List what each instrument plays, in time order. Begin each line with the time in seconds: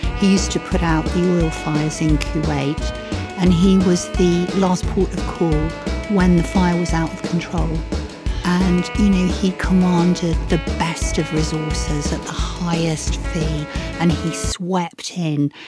0.03 upright bass E1, steel-string acoustic guitar E2 B2 E3 G#3 D4 E4, tenor saxophone B3, kick, ride
0.21 steel-string acoustic guitar G#3 D4 E4, ride
0.25 steel-string acoustic guitar E3
0.37 upright bass B1, steel-string acoustic guitar E3 G#3 D4, snare, ride
0.41 steel-string acoustic guitar E4
0.54 steel-string acoustic guitar G#3 D4 E4, muted upright bass stroke, ride
0.58 steel-string acoustic guitar E3
0.71 upright bass B1, steel-string acoustic guitar E2 B2 E3 G#3 D4 E4, tenor saxophone B3, kick, ride
0.89 steel-string acoustic guitar E3 G#3 D4 E4, kick, ride
1.06 upright bass C#2, steel-string acoustic guitar E3 G#3 D4, tenor saxophone D4, snare, ride
1.11 steel-string acoustic guitar E4
1.23 steel-string acoustic guitar E3 G#3 D4 E4, muted upright bass stroke, snare, ride
1.40 upright bass E1, steel-string acoustic guitar E2 B2 E3 G#3 D4 E4, tenor saxophone F#4, kick, ride
1.58 upright bass G#1, steel-string acoustic guitar E3 G#3 D4 E4, snare, ride
1.75 upright bass E1, steel-string acoustic guitar E3 G#3 D4 E4, snare, ride
1.92 upright bass B1, steel-string acoustic guitar G#3 D4 E4, tenor saxophone E4, ride
1.96 steel-string acoustic guitar E3
2.09 upright bass G#1, steel-string acoustic guitar E2 B2 E3 G#3 D4 E4, tenor saxophone D4, kick, ride
2.26 steel-string acoustic guitar E3 G#3 D4 E4, kick, snare, ride
2.43 upright bass D2, steel-string acoustic guitar E3 G#3 D4 E4, tenor saxophone B3, snare, ride
2.60 steel-string acoustic guitar E3 G#3 D4 E4, snare, ride
2.77 upright bass B1, steel-string acoustic guitar B2 D#3 A3 B3 F#4, tenor saxophone D#4, kick, ride
2.94 steel-string acoustic guitar A3 B3 F#4, muted upright bass stroke, ride
3.12 upright bass F#2, steel-string acoustic guitar D#3 A3 B3 F#4, tenor saxophone F#4, snare, ride
3.29 steel-string acoustic guitar A3 B3 F#4, muted upright bass stroke, ride
3.46 upright bass F#2, steel-string acoustic guitar B2 D#3 A3 B3 F#4, tenor saxophone A4, kick, ride
3.63 steel-string acoustic guitar A3 B3 F#4, kick, ride
3.80 upright bass G#2, steel-string acoustic guitar D#3 A3 B3 F#4, tenor saxophone D#4, snare, ride
3.97 steel-string acoustic guitar B3 F#4, muted upright bass stroke, ride
4.03 steel-string acoustic guitar A3
4.14 upright bass B1, steel-string acoustic guitar B2 D#3 A3 B3, tenor saxophone F#4, kick, ride
4.18 steel-string acoustic guitar F#4
4.32 upright bass D#2, steel-string acoustic guitar B3 F#4, snare, ride
4.36 steel-string acoustic guitar A3
4.48 upright bass B1, steel-string acoustic guitar D#3 A3 B3, tenor saxophone G#4, snare, ride
4.53 steel-string acoustic guitar F#4
4.66 upright bass F#2, steel-string acoustic guitar B3 F#4, ride
4.71 steel-string acoustic guitar A3
4.83 upright bass D#2, steel-string acoustic guitar B2 D#3 A3 B3 F#4, kick, ride
5.00 steel-string acoustic guitar A3 B3 F#4, muted upright bass stroke, kick, snare, ride
5.17 upright bass A1, steel-string acoustic guitar D#3 A3 B3, tenor saxophone B3, snare, ride
5.22 steel-string acoustic guitar F#4
5.35 steel-string acoustic guitar B3 F#4, ride
5.40 steel-string acoustic guitar A3
5.52 upright bass E1, steel-string acoustic guitar E2 B2 E3 G#3 D4 E4, tenor saxophone D4, kick, ride
5.70 steel-string acoustic guitar G#3 D4 E4, muted upright bass stroke, snare, ride
5.74 steel-string acoustic guitar E3
5.86 upright bass B1, steel-string acoustic guitar E3 G#3 D4 E4, tenor saxophone E4, snare, ride
6.03 steel-string acoustic guitar E3 G#3 D4 E4, muted upright bass stroke, ride
6.19 upright bass B1, steel-string acoustic guitar E2 B2 E3 G#3 D4 E4, tenor saxophone E4, kick, snare, ride
6.37 steel-string acoustic guitar E3 G#3 D4 E4, muted upright bass stroke, kick, snare, ride
6.54 upright bass C#2, steel-string acoustic guitar E3 G#3 D4 E4, snare, ride
6.72 steel-string acoustic guitar E3 G#3 D4 E4, muted upright bass stroke, snare, ride
6.88 upright bass E1, steel-string acoustic guitar E2 B2 E3 G#3 D4 E4, kick, ride
7.06 upright bass G#1, steel-string acoustic guitar E3 G#3 D4 E4, ride
7.23 upright bass E1, steel-string acoustic guitar E3 G#3 D4 E4, snare, ride
7.41 upright bass B1, steel-string acoustic guitar E3 G#3 D4 E4, ride
7.58 upright bass G#1, steel-string acoustic guitar E2 B2 E3 G#3 D4, kick, ride
7.62 steel-string acoustic guitar E4
7.75 steel-string acoustic guitar G#3 D4 E4, kick, snare, ride
7.80 steel-string acoustic guitar E3
7.92 upright bass D2, steel-string acoustic guitar E3 G#3 D4, snare, ride
7.96 steel-string acoustic guitar E4
8.09 steel-string acoustic guitar G#3 D4 E4, muted upright bass stroke, snare, ride
8.15 steel-string acoustic guitar E3
8.26 upright bass E1, steel-string acoustic guitar E2 B2 E3 G#3 D4 E4, kick, crash
8.43 steel-string acoustic guitar G#3 D4 E4, muted upright bass stroke, snare, ride
8.48 steel-string acoustic guitar E3
8.60 upright bass B1, steel-string acoustic guitar E3 G#3, tenor saxophone B3, snare, ride
8.65 steel-string acoustic guitar D4 E4
8.78 steel-string acoustic guitar G#3 D4 E4, ride
8.83 steel-string acoustic guitar E3
8.95 upright bass B1, steel-string acoustic guitar E2 B2 E3 G#3 D4, kick, ride
8.99 steel-string acoustic guitar E4
9.12 steel-string acoustic guitar G#3 D4 E4, muted upright bass stroke, kick, snare, ride
9.17 steel-string acoustic guitar E3
9.30 upright bass C#2, steel-string acoustic guitar E3 G#3, tenor saxophone G3, snare, ride
9.34 steel-string acoustic guitar D4 E4
9.46 tenor saxophone D3, steel-string acoustic guitar D4 E4, muted upright bass stroke, ride
9.51 steel-string acoustic guitar E3 G#3
9.63 upright bass E1, steel-string acoustic guitar E2 B2 E3 G#3 D4 E4, tenor saxophone E3, kick, ride
9.81 upright bass G#1, steel-string acoustic guitar G#3 D4 E4, snare, ride
9.85 steel-string acoustic guitar E3
9.98 upright bass E1, steel-string acoustic guitar E3 G#3 D4, snare, ride
10.03 steel-string acoustic guitar E4
10.16 upright bass B1, steel-string acoustic guitar G#3 D4 E4, ride
10.20 steel-string acoustic guitar E3
10.33 upright bass G#1, steel-string acoustic guitar E2 B2 E3 G#3 D4 E4, kick, snare, ride
10.50 steel-string acoustic guitar G#3 D4 E4, tenor saxophone C#4, kick, snare, ride
10.55 steel-string acoustic guitar E3
10.67 upright bass D2, steel-string acoustic guitar E3 G#3 D4, tenor saxophone E4, snare, ride
10.72 steel-string acoustic guitar E4
10.84 steel-string acoustic guitar G#3 D4 E4, tenor saxophone C#4, muted upright bass stroke, snare, ride
10.89 steel-string acoustic guitar E3
11.02 upright bass E1, steel-string acoustic guitar E2 B2 E3 G#3 D4 E4, tenor saxophone E4, kick, ride
11.18 steel-string acoustic guitar G#3 D4 E4, tenor saxophone C#4, ride
11.23 steel-string acoustic guitar E3
11.36 upright bass B1, steel-string acoustic guitar E3 G#3 D4 E4, tenor saxophone B3, snare, ride
11.54 steel-string acoustic guitar E3 G#3 D4 E4, ride
11.70 upright bass B1, steel-string acoustic guitar E2 B2 E3 G#3 D4 E4, kick, ride
11.88 steel-string acoustic guitar E3 G#3 D4 E4, muted upright bass stroke, kick, ride
12.04 upright bass C#2, steel-string acoustic guitar E3 G#3 D4 E4, snare, ride
12.22 steel-string acoustic guitar E3 G#3 D4 E4, snare, ride
12.39 upright bass E1, steel-string acoustic guitar E2 B2 E3 G#3 D4 E4, kick, ride
12.56 upright bass G#1, steel-string acoustic guitar E3 G#3 D4 E4, ride
12.73 upright bass E1, steel-string acoustic guitar E3 G#3 D4 E4, snare, ride
12.90 upright bass B1, steel-string acoustic guitar G#3 D4 E4, ride
12.95 steel-string acoustic guitar E3
13.07 upright bass G#1, steel-string acoustic guitar E2 B2 E3 G#3 D4 E4, kick, snare, ride
13.24 steel-string acoustic guitar G#3 D4 E4, tenor saxophone C#4, kick, snare, ride
13.28 steel-string acoustic guitar E3
13.41 upright bass B1, steel-string acoustic guitar E3 G#3, tenor saxophone E4, snare, ride
13.45 steel-string acoustic guitar D4 E4
13.58 steel-string acoustic guitar G#3 D4 E4, tenor saxophone C#4, ride
13.63 steel-string acoustic guitar E3
13.75 upright bass A1, steel-string acoustic guitar A2 E3 G3 C#4 E4, tenor saxophone E4, kick, ride
13.93 tenor saxophone C#4, steel-string acoustic guitar C#4 E4, muted upright bass stroke, snare, ride
13.97 steel-string acoustic guitar G3
14.10 upright bass E2, steel-string acoustic guitar E3 G3 C#4, tenor saxophone A3, snare, ride
14.14 steel-string acoustic guitar E4
14.27 steel-string acoustic guitar G3 C#4 E4, ride
14.44 upright bass E2, steel-string acoustic guitar A2 E3, kick, snare, ride
14.48 steel-string acoustic guitar G3 C#4 E4